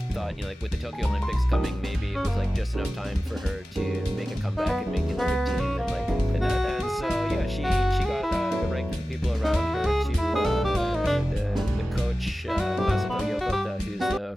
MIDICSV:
0, 0, Header, 1, 6, 480
1, 0, Start_track
1, 0, Tempo, 304105
1, 1136, Time_signature, 4, 2, 24, 8
1, 22377, End_track
2, 0, Start_track
2, 0, Title_t, "Tenor saxophone"
2, 0, Program_c, 0, 66
2, 3391, Note_on_c, 0, 61, 80
2, 3585, Note_on_c, 0, 58, 62
2, 3609, Note_off_c, 0, 61, 0
2, 3862, Note_off_c, 0, 58, 0
2, 7215, Note_on_c, 0, 63, 96
2, 7371, Note_off_c, 0, 63, 0
2, 7396, Note_on_c, 0, 59, 75
2, 7570, Note_off_c, 0, 59, 0
2, 8183, Note_on_c, 0, 59, 88
2, 8839, Note_on_c, 0, 61, 85
2, 8863, Note_off_c, 0, 59, 0
2, 9119, Note_off_c, 0, 61, 0
2, 9128, Note_on_c, 0, 58, 67
2, 9734, Note_off_c, 0, 58, 0
2, 10112, Note_on_c, 0, 66, 95
2, 10771, Note_on_c, 0, 68, 87
2, 10795, Note_off_c, 0, 66, 0
2, 11055, Note_off_c, 0, 68, 0
2, 11080, Note_on_c, 0, 64, 93
2, 11671, Note_off_c, 0, 64, 0
2, 12050, Note_on_c, 0, 66, 95
2, 12701, Note_on_c, 0, 68, 86
2, 12725, Note_off_c, 0, 66, 0
2, 12980, Note_off_c, 0, 68, 0
2, 12991, Note_on_c, 0, 64, 92
2, 13586, Note_off_c, 0, 64, 0
2, 14894, Note_on_c, 0, 63, 99
2, 15089, Note_on_c, 0, 64, 87
2, 15112, Note_off_c, 0, 63, 0
2, 15378, Note_on_c, 0, 66, 96
2, 15401, Note_off_c, 0, 64, 0
2, 15564, Note_on_c, 0, 68, 107
2, 15588, Note_off_c, 0, 66, 0
2, 15848, Note_off_c, 0, 68, 0
2, 15858, Note_on_c, 0, 61, 57
2, 16053, Note_on_c, 0, 64, 91
2, 16076, Note_off_c, 0, 61, 0
2, 16329, Note_off_c, 0, 64, 0
2, 16338, Note_on_c, 0, 68, 98
2, 16508, Note_on_c, 0, 69, 101
2, 16531, Note_off_c, 0, 68, 0
2, 16792, Note_off_c, 0, 69, 0
2, 16801, Note_on_c, 0, 67, 95
2, 16994, Note_on_c, 0, 65, 89
2, 17018, Note_off_c, 0, 67, 0
2, 17285, Note_on_c, 0, 63, 99
2, 17309, Note_off_c, 0, 65, 0
2, 17458, Note_off_c, 0, 63, 0
2, 17467, Note_on_c, 0, 62, 90
2, 17645, Note_off_c, 0, 62, 0
2, 19702, Note_on_c, 0, 64, 93
2, 19885, Note_on_c, 0, 66, 84
2, 19909, Note_off_c, 0, 64, 0
2, 20181, Note_on_c, 0, 67, 109
2, 20204, Note_off_c, 0, 66, 0
2, 20375, Note_on_c, 0, 66, 78
2, 20398, Note_off_c, 0, 67, 0
2, 20659, Note_off_c, 0, 66, 0
2, 20671, Note_on_c, 0, 59, 78
2, 20848, Note_on_c, 0, 62, 80
2, 20872, Note_off_c, 0, 59, 0
2, 21136, Note_off_c, 0, 62, 0
2, 21160, Note_on_c, 0, 66, 88
2, 21306, Note_off_c, 0, 66, 0
2, 21342, Note_on_c, 0, 67, 85
2, 21510, Note_off_c, 0, 67, 0
2, 22108, Note_on_c, 0, 66, 97
2, 22306, Note_on_c, 0, 67, 91
2, 22329, Note_off_c, 0, 66, 0
2, 22377, Note_off_c, 0, 67, 0
2, 22377, End_track
3, 0, Start_track
3, 0, Title_t, "Upright piano"
3, 0, Program_c, 1, 0
3, 1467, Note_on_c, 1, 80, 84
3, 1625, Note_off_c, 1, 80, 0
3, 1659, Note_on_c, 1, 82, 90
3, 1931, Note_off_c, 1, 82, 0
3, 1934, Note_on_c, 1, 84, 106
3, 2098, Note_off_c, 1, 84, 0
3, 2131, Note_on_c, 1, 83, 85
3, 2400, Note_on_c, 1, 53, 78
3, 2405, Note_on_c, 1, 58, 71
3, 2407, Note_off_c, 1, 83, 0
3, 2411, Note_on_c, 1, 63, 74
3, 2413, Note_on_c, 1, 67, 86
3, 2417, Note_on_c, 1, 87, 102
3, 2517, Note_off_c, 1, 87, 0
3, 2558, Note_off_c, 1, 53, 0
3, 2560, Note_off_c, 1, 58, 0
3, 2563, Note_off_c, 1, 63, 0
3, 2564, Note_off_c, 1, 67, 0
3, 4324, Note_on_c, 1, 51, 65
3, 4329, Note_on_c, 1, 56, 62
3, 4336, Note_on_c, 1, 61, 57
3, 4341, Note_on_c, 1, 70, 74
3, 4342, Note_on_c, 1, 66, 64
3, 4479, Note_off_c, 1, 51, 0
3, 4481, Note_off_c, 1, 56, 0
3, 4485, Note_off_c, 1, 61, 0
3, 4488, Note_off_c, 1, 66, 0
3, 4488, Note_off_c, 1, 70, 0
3, 5926, Note_on_c, 1, 51, 61
3, 5928, Note_on_c, 1, 56, 58
3, 5933, Note_on_c, 1, 66, 57
3, 5935, Note_on_c, 1, 61, 56
3, 5940, Note_on_c, 1, 70, 67
3, 6652, Note_off_c, 1, 51, 0
3, 6653, Note_off_c, 1, 56, 0
3, 6655, Note_off_c, 1, 66, 0
3, 6656, Note_off_c, 1, 61, 0
3, 6658, Note_off_c, 1, 70, 0
3, 7675, Note_on_c, 1, 49, 55
3, 7676, Note_on_c, 1, 59, 51
3, 7678, Note_on_c, 1, 54, 56
3, 7685, Note_on_c, 1, 64, 54
3, 7687, Note_on_c, 1, 68, 66
3, 8297, Note_off_c, 1, 49, 0
3, 8298, Note_off_c, 1, 59, 0
3, 8299, Note_off_c, 1, 54, 0
3, 8302, Note_off_c, 1, 64, 0
3, 8303, Note_off_c, 1, 68, 0
3, 9595, Note_on_c, 1, 49, 70
3, 9596, Note_on_c, 1, 54, 67
3, 9598, Note_on_c, 1, 59, 67
3, 9602, Note_on_c, 1, 64, 65
3, 9603, Note_on_c, 1, 68, 78
3, 10217, Note_off_c, 1, 49, 0
3, 10218, Note_off_c, 1, 54, 0
3, 10219, Note_off_c, 1, 59, 0
3, 10221, Note_off_c, 1, 64, 0
3, 10221, Note_off_c, 1, 68, 0
3, 11522, Note_on_c, 1, 54, 61
3, 11525, Note_on_c, 1, 59, 56
3, 11532, Note_on_c, 1, 64, 57
3, 11534, Note_on_c, 1, 69, 54
3, 11538, Note_on_c, 1, 73, 71
3, 12141, Note_off_c, 1, 54, 0
3, 12143, Note_off_c, 1, 59, 0
3, 12146, Note_off_c, 1, 64, 0
3, 12147, Note_off_c, 1, 69, 0
3, 12149, Note_off_c, 1, 73, 0
3, 13436, Note_on_c, 1, 54, 68
3, 13440, Note_on_c, 1, 59, 65
3, 13441, Note_on_c, 1, 64, 70
3, 13448, Note_on_c, 1, 69, 66
3, 13455, Note_on_c, 1, 73, 82
3, 14058, Note_off_c, 1, 54, 0
3, 14060, Note_off_c, 1, 59, 0
3, 14060, Note_off_c, 1, 64, 0
3, 14064, Note_off_c, 1, 69, 0
3, 14067, Note_off_c, 1, 73, 0
3, 16305, Note_on_c, 1, 57, 72
3, 16309, Note_on_c, 1, 62, 72
3, 16314, Note_on_c, 1, 63, 68
3, 16314, Note_on_c, 1, 67, 67
3, 16321, Note_on_c, 1, 71, 76
3, 16932, Note_off_c, 1, 57, 0
3, 16934, Note_off_c, 1, 62, 0
3, 16937, Note_off_c, 1, 63, 0
3, 16937, Note_off_c, 1, 67, 0
3, 16940, Note_off_c, 1, 71, 0
3, 18234, Note_on_c, 1, 52, 66
3, 18244, Note_on_c, 1, 57, 60
3, 18247, Note_on_c, 1, 67, 62
3, 18249, Note_on_c, 1, 62, 65
3, 18255, Note_on_c, 1, 71, 73
3, 18857, Note_off_c, 1, 52, 0
3, 18862, Note_off_c, 1, 57, 0
3, 18864, Note_off_c, 1, 67, 0
3, 18865, Note_off_c, 1, 62, 0
3, 18868, Note_off_c, 1, 71, 0
3, 20160, Note_on_c, 1, 54, 65
3, 20163, Note_on_c, 1, 47, 61
3, 20166, Note_on_c, 1, 64, 63
3, 20175, Note_on_c, 1, 69, 62
3, 20175, Note_on_c, 1, 72, 69
3, 20782, Note_off_c, 1, 54, 0
3, 20783, Note_off_c, 1, 47, 0
3, 20785, Note_off_c, 1, 64, 0
3, 20789, Note_off_c, 1, 69, 0
3, 20789, Note_off_c, 1, 72, 0
3, 22090, Note_on_c, 1, 60, 64
3, 22091, Note_on_c, 1, 55, 67
3, 22093, Note_on_c, 1, 66, 63
3, 22097, Note_on_c, 1, 71, 59
3, 22106, Note_on_c, 1, 74, 76
3, 22377, Note_off_c, 1, 55, 0
3, 22377, Note_off_c, 1, 60, 0
3, 22377, Note_off_c, 1, 66, 0
3, 22377, Note_off_c, 1, 71, 0
3, 22377, Note_off_c, 1, 74, 0
3, 22377, End_track
4, 0, Start_track
4, 0, Title_t, "Upright bass"
4, 0, Program_c, 2, 32
4, 153, Note_on_c, 2, 43, 80
4, 318, Note_off_c, 2, 43, 0
4, 318, Note_on_c, 2, 40, 56
4, 473, Note_off_c, 2, 40, 0
4, 483, Note_on_c, 2, 36, 64
4, 638, Note_off_c, 2, 36, 0
4, 646, Note_on_c, 2, 40, 77
4, 1116, Note_off_c, 2, 40, 0
4, 1130, Note_on_c, 2, 39, 83
4, 1591, Note_off_c, 2, 39, 0
4, 1601, Note_on_c, 2, 37, 88
4, 2073, Note_off_c, 2, 37, 0
4, 2087, Note_on_c, 2, 35, 80
4, 2556, Note_off_c, 2, 35, 0
4, 2566, Note_on_c, 2, 34, 80
4, 3035, Note_off_c, 2, 34, 0
4, 3061, Note_on_c, 2, 32, 73
4, 3523, Note_off_c, 2, 32, 0
4, 3544, Note_on_c, 2, 30, 81
4, 4004, Note_off_c, 2, 30, 0
4, 4018, Note_on_c, 2, 34, 77
4, 4481, Note_off_c, 2, 34, 0
4, 4495, Note_on_c, 2, 35, 71
4, 4959, Note_off_c, 2, 35, 0
4, 4972, Note_on_c, 2, 39, 75
4, 5438, Note_off_c, 2, 39, 0
4, 5447, Note_on_c, 2, 40, 92
4, 5915, Note_off_c, 2, 40, 0
4, 5932, Note_on_c, 2, 42, 77
4, 6398, Note_off_c, 2, 42, 0
4, 6405, Note_on_c, 2, 46, 81
4, 6864, Note_off_c, 2, 46, 0
4, 6873, Note_on_c, 2, 44, 86
4, 7164, Note_off_c, 2, 44, 0
4, 7356, Note_on_c, 2, 42, 90
4, 7645, Note_off_c, 2, 42, 0
4, 7832, Note_on_c, 2, 39, 83
4, 8123, Note_off_c, 2, 39, 0
4, 8310, Note_on_c, 2, 37, 83
4, 8787, Note_off_c, 2, 37, 0
4, 8796, Note_on_c, 2, 35, 87
4, 9259, Note_off_c, 2, 35, 0
4, 9268, Note_on_c, 2, 34, 82
4, 9445, Note_off_c, 2, 34, 0
4, 9445, Note_on_c, 2, 32, 54
4, 9592, Note_off_c, 2, 32, 0
4, 9602, Note_on_c, 2, 30, 62
4, 9748, Note_off_c, 2, 30, 0
4, 9758, Note_on_c, 2, 32, 75
4, 10222, Note_off_c, 2, 32, 0
4, 10232, Note_on_c, 2, 35, 78
4, 10523, Note_off_c, 2, 35, 0
4, 10714, Note_on_c, 2, 30, 76
4, 11000, Note_off_c, 2, 30, 0
4, 11199, Note_on_c, 2, 32, 80
4, 11659, Note_off_c, 2, 32, 0
4, 11668, Note_on_c, 2, 33, 79
4, 12143, Note_off_c, 2, 33, 0
4, 12152, Note_on_c, 2, 30, 85
4, 12628, Note_off_c, 2, 30, 0
4, 12638, Note_on_c, 2, 37, 85
4, 12927, Note_off_c, 2, 37, 0
4, 13120, Note_on_c, 2, 42, 89
4, 13592, Note_off_c, 2, 42, 0
4, 13602, Note_on_c, 2, 40, 84
4, 14063, Note_off_c, 2, 40, 0
4, 14073, Note_on_c, 2, 39, 86
4, 14548, Note_off_c, 2, 39, 0
4, 14558, Note_on_c, 2, 37, 88
4, 15031, Note_off_c, 2, 37, 0
4, 15045, Note_on_c, 2, 40, 95
4, 15514, Note_off_c, 2, 40, 0
4, 15529, Note_on_c, 2, 37, 86
4, 15991, Note_off_c, 2, 37, 0
4, 16000, Note_on_c, 2, 40, 82
4, 16472, Note_off_c, 2, 40, 0
4, 16491, Note_on_c, 2, 35, 81
4, 16944, Note_off_c, 2, 35, 0
4, 16953, Note_on_c, 2, 33, 88
4, 17418, Note_off_c, 2, 33, 0
4, 17428, Note_on_c, 2, 29, 89
4, 17906, Note_off_c, 2, 29, 0
4, 17922, Note_on_c, 2, 31, 81
4, 18393, Note_off_c, 2, 31, 0
4, 18413, Note_on_c, 2, 28, 79
4, 18861, Note_off_c, 2, 28, 0
4, 18870, Note_on_c, 2, 35, 87
4, 19348, Note_off_c, 2, 35, 0
4, 19361, Note_on_c, 2, 40, 76
4, 19821, Note_off_c, 2, 40, 0
4, 19830, Note_on_c, 2, 42, 76
4, 20309, Note_off_c, 2, 42, 0
4, 20323, Note_on_c, 2, 43, 79
4, 20611, Note_off_c, 2, 43, 0
4, 20810, Note_on_c, 2, 45, 85
4, 21095, Note_off_c, 2, 45, 0
4, 21280, Note_on_c, 2, 43, 79
4, 21754, Note_off_c, 2, 43, 0
4, 21769, Note_on_c, 2, 42, 82
4, 22239, Note_off_c, 2, 42, 0
4, 22250, Note_on_c, 2, 40, 88
4, 22377, Note_off_c, 2, 40, 0
4, 22377, End_track
5, 0, Start_track
5, 0, Title_t, "Muted upright bass strokes"
5, 7175, Note_on_c, 9, 29, 39
5, 7333, Note_off_c, 9, 29, 0
5, 7666, Note_on_c, 9, 29, 38
5, 7824, Note_off_c, 9, 29, 0
5, 8145, Note_on_c, 9, 29, 37
5, 8303, Note_off_c, 9, 29, 0
5, 10545, Note_on_c, 9, 29, 37
5, 10703, Note_off_c, 9, 29, 0
5, 11009, Note_on_c, 9, 29, 36
5, 11167, Note_off_c, 9, 29, 0
5, 12939, Note_on_c, 9, 29, 39
5, 13097, Note_off_c, 9, 29, 0
5, 20642, Note_on_c, 9, 29, 39
5, 20799, Note_off_c, 9, 29, 0
5, 21113, Note_on_c, 9, 29, 39
5, 21271, Note_off_c, 9, 29, 0
5, 22377, End_track
6, 0, Start_track
6, 0, Title_t, "Drums"
6, 5, Note_on_c, 9, 51, 43
6, 163, Note_off_c, 9, 51, 0
6, 176, Note_on_c, 9, 51, 53
6, 334, Note_off_c, 9, 51, 0
6, 659, Note_on_c, 9, 44, 50
6, 659, Note_on_c, 9, 51, 65
6, 817, Note_off_c, 9, 44, 0
6, 817, Note_off_c, 9, 51, 0
6, 955, Note_on_c, 9, 51, 45
6, 965, Note_on_c, 9, 36, 45
6, 1113, Note_off_c, 9, 51, 0
6, 1123, Note_off_c, 9, 36, 0
6, 1135, Note_on_c, 9, 51, 62
6, 1293, Note_off_c, 9, 51, 0
6, 1623, Note_on_c, 9, 44, 64
6, 1623, Note_on_c, 9, 51, 69
6, 1781, Note_off_c, 9, 44, 0
6, 1781, Note_off_c, 9, 51, 0
6, 1920, Note_on_c, 9, 51, 43
6, 2078, Note_off_c, 9, 51, 0
6, 2095, Note_on_c, 9, 51, 59
6, 2253, Note_off_c, 9, 51, 0
6, 2578, Note_on_c, 9, 44, 59
6, 2583, Note_on_c, 9, 38, 49
6, 2736, Note_off_c, 9, 44, 0
6, 2741, Note_off_c, 9, 38, 0
6, 2896, Note_on_c, 9, 38, 57
6, 3054, Note_off_c, 9, 38, 0
6, 3066, Note_on_c, 9, 36, 72
6, 3069, Note_on_c, 9, 49, 67
6, 3224, Note_off_c, 9, 36, 0
6, 3227, Note_off_c, 9, 49, 0
6, 3545, Note_on_c, 9, 44, 55
6, 3545, Note_on_c, 9, 51, 66
6, 3703, Note_off_c, 9, 44, 0
6, 3703, Note_off_c, 9, 51, 0
6, 3853, Note_on_c, 9, 51, 39
6, 4011, Note_off_c, 9, 51, 0
6, 4031, Note_on_c, 9, 51, 61
6, 4189, Note_off_c, 9, 51, 0
6, 4493, Note_on_c, 9, 44, 63
6, 4493, Note_on_c, 9, 51, 69
6, 4651, Note_off_c, 9, 44, 0
6, 4651, Note_off_c, 9, 51, 0
6, 4805, Note_on_c, 9, 51, 42
6, 4810, Note_on_c, 9, 38, 36
6, 4963, Note_off_c, 9, 51, 0
6, 4967, Note_off_c, 9, 38, 0
6, 4981, Note_on_c, 9, 51, 54
6, 5139, Note_off_c, 9, 51, 0
6, 5143, Note_on_c, 9, 38, 29
6, 5300, Note_off_c, 9, 38, 0
6, 5302, Note_on_c, 9, 38, 43
6, 5460, Note_off_c, 9, 38, 0
6, 5461, Note_on_c, 9, 44, 54
6, 5461, Note_on_c, 9, 51, 66
6, 5619, Note_off_c, 9, 44, 0
6, 5619, Note_off_c, 9, 51, 0
6, 5757, Note_on_c, 9, 51, 43
6, 5915, Note_off_c, 9, 51, 0
6, 5928, Note_on_c, 9, 51, 61
6, 6086, Note_off_c, 9, 51, 0
6, 6230, Note_on_c, 9, 51, 43
6, 6387, Note_off_c, 9, 51, 0
6, 6399, Note_on_c, 9, 44, 53
6, 6399, Note_on_c, 9, 51, 68
6, 6557, Note_off_c, 9, 44, 0
6, 6557, Note_off_c, 9, 51, 0
6, 6572, Note_on_c, 9, 38, 27
6, 6718, Note_on_c, 9, 51, 41
6, 6730, Note_off_c, 9, 38, 0
6, 6739, Note_on_c, 9, 38, 38
6, 6876, Note_off_c, 9, 51, 0
6, 6893, Note_on_c, 9, 51, 52
6, 6897, Note_off_c, 9, 38, 0
6, 7051, Note_off_c, 9, 51, 0
6, 7364, Note_on_c, 9, 44, 51
6, 7364, Note_on_c, 9, 51, 65
6, 7522, Note_off_c, 9, 44, 0
6, 7522, Note_off_c, 9, 51, 0
6, 7839, Note_on_c, 9, 51, 55
6, 7997, Note_off_c, 9, 51, 0
6, 8014, Note_on_c, 9, 38, 28
6, 8172, Note_off_c, 9, 38, 0
6, 8174, Note_on_c, 9, 38, 44
6, 8332, Note_off_c, 9, 38, 0
6, 8334, Note_on_c, 9, 44, 62
6, 8334, Note_on_c, 9, 51, 67
6, 8492, Note_off_c, 9, 44, 0
6, 8492, Note_off_c, 9, 51, 0
6, 8633, Note_on_c, 9, 51, 44
6, 8638, Note_on_c, 9, 38, 48
6, 8791, Note_off_c, 9, 51, 0
6, 8795, Note_off_c, 9, 38, 0
6, 8806, Note_on_c, 9, 51, 58
6, 8964, Note_off_c, 9, 51, 0
6, 9282, Note_on_c, 9, 44, 49
6, 9282, Note_on_c, 9, 51, 68
6, 9440, Note_off_c, 9, 44, 0
6, 9440, Note_off_c, 9, 51, 0
6, 9596, Note_on_c, 9, 51, 42
6, 9753, Note_off_c, 9, 51, 0
6, 9778, Note_on_c, 9, 51, 57
6, 9936, Note_off_c, 9, 51, 0
6, 10250, Note_on_c, 9, 44, 63
6, 10250, Note_on_c, 9, 51, 73
6, 10408, Note_off_c, 9, 44, 0
6, 10408, Note_off_c, 9, 51, 0
6, 10557, Note_on_c, 9, 51, 43
6, 10715, Note_off_c, 9, 51, 0
6, 10735, Note_on_c, 9, 51, 64
6, 10893, Note_off_c, 9, 51, 0
6, 11212, Note_on_c, 9, 44, 63
6, 11212, Note_on_c, 9, 51, 67
6, 11370, Note_off_c, 9, 44, 0
6, 11370, Note_off_c, 9, 51, 0
6, 11521, Note_on_c, 9, 36, 41
6, 11521, Note_on_c, 9, 51, 64
6, 11679, Note_off_c, 9, 36, 0
6, 11679, Note_off_c, 9, 51, 0
6, 12175, Note_on_c, 9, 44, 61
6, 12175, Note_on_c, 9, 51, 72
6, 12333, Note_off_c, 9, 44, 0
6, 12333, Note_off_c, 9, 51, 0
6, 12475, Note_on_c, 9, 51, 43
6, 12633, Note_off_c, 9, 51, 0
6, 12648, Note_on_c, 9, 51, 62
6, 12806, Note_off_c, 9, 51, 0
6, 13135, Note_on_c, 9, 44, 57
6, 13135, Note_on_c, 9, 51, 69
6, 13293, Note_off_c, 9, 44, 0
6, 13293, Note_off_c, 9, 51, 0
6, 13442, Note_on_c, 9, 51, 70
6, 13600, Note_off_c, 9, 51, 0
6, 14089, Note_on_c, 9, 44, 66
6, 14089, Note_on_c, 9, 51, 73
6, 14246, Note_off_c, 9, 44, 0
6, 14246, Note_off_c, 9, 51, 0
6, 14403, Note_on_c, 9, 51, 46
6, 14561, Note_off_c, 9, 51, 0
6, 14582, Note_on_c, 9, 51, 64
6, 14739, Note_on_c, 9, 38, 28
6, 14740, Note_off_c, 9, 51, 0
6, 14896, Note_off_c, 9, 38, 0
6, 14902, Note_on_c, 9, 38, 45
6, 15051, Note_on_c, 9, 44, 60
6, 15051, Note_on_c, 9, 51, 77
6, 15060, Note_off_c, 9, 38, 0
6, 15209, Note_off_c, 9, 44, 0
6, 15209, Note_off_c, 9, 51, 0
6, 15528, Note_on_c, 9, 51, 63
6, 15686, Note_off_c, 9, 51, 0
6, 16005, Note_on_c, 9, 44, 69
6, 16005, Note_on_c, 9, 51, 71
6, 16163, Note_off_c, 9, 44, 0
6, 16163, Note_off_c, 9, 51, 0
6, 16485, Note_on_c, 9, 51, 58
6, 16490, Note_on_c, 9, 38, 39
6, 16643, Note_off_c, 9, 51, 0
6, 16648, Note_off_c, 9, 38, 0
6, 16792, Note_on_c, 9, 36, 62
6, 16950, Note_off_c, 9, 36, 0
6, 16966, Note_on_c, 9, 44, 58
6, 16966, Note_on_c, 9, 51, 70
6, 17124, Note_off_c, 9, 44, 0
6, 17124, Note_off_c, 9, 51, 0
6, 17270, Note_on_c, 9, 51, 43
6, 17427, Note_off_c, 9, 51, 0
6, 17448, Note_on_c, 9, 51, 65
6, 17605, Note_off_c, 9, 51, 0
6, 17930, Note_on_c, 9, 44, 56
6, 18088, Note_off_c, 9, 44, 0
6, 18239, Note_on_c, 9, 38, 61
6, 18397, Note_off_c, 9, 38, 0
6, 18417, Note_on_c, 9, 36, 67
6, 18426, Note_on_c, 9, 49, 66
6, 18575, Note_off_c, 9, 36, 0
6, 18583, Note_off_c, 9, 49, 0
6, 18899, Note_on_c, 9, 44, 61
6, 18899, Note_on_c, 9, 51, 72
6, 19057, Note_off_c, 9, 44, 0
6, 19057, Note_off_c, 9, 51, 0
6, 19372, Note_on_c, 9, 51, 63
6, 19530, Note_off_c, 9, 51, 0
6, 19852, Note_on_c, 9, 44, 57
6, 19852, Note_on_c, 9, 51, 73
6, 20010, Note_off_c, 9, 44, 0
6, 20010, Note_off_c, 9, 51, 0
6, 20160, Note_on_c, 9, 51, 44
6, 20318, Note_off_c, 9, 51, 0
6, 20347, Note_on_c, 9, 51, 56
6, 20505, Note_off_c, 9, 51, 0
6, 20821, Note_on_c, 9, 44, 51
6, 20821, Note_on_c, 9, 51, 65
6, 20979, Note_off_c, 9, 44, 0
6, 20979, Note_off_c, 9, 51, 0
6, 21134, Note_on_c, 9, 51, 43
6, 21292, Note_off_c, 9, 51, 0
6, 21306, Note_on_c, 9, 51, 58
6, 21463, Note_off_c, 9, 51, 0
6, 21782, Note_on_c, 9, 44, 66
6, 21782, Note_on_c, 9, 51, 66
6, 21940, Note_off_c, 9, 44, 0
6, 21940, Note_off_c, 9, 51, 0
6, 22102, Note_on_c, 9, 38, 46
6, 22260, Note_off_c, 9, 38, 0
6, 22263, Note_on_c, 9, 51, 60
6, 22377, Note_off_c, 9, 51, 0
6, 22377, End_track
0, 0, End_of_file